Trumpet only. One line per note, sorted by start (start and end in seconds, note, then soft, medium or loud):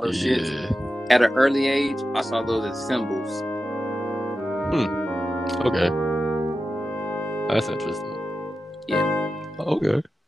0.08 2.24 C5 medium
2.23 2.59 A#4 medium
2.58 2.94 G#4 soft
2.93 3.29 C#5 medium
3.28 4.36 C5 soft
4.37 5.77 A#4 medium
5.79 6.37 A#4 medium
6.54 8.52 C5 medium
8.91 9.25 C5 medium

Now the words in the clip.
those shits. Yeah. At an early age, I saw those as symbols. Hmm. Okay. That's interesting. Yeah. Okay.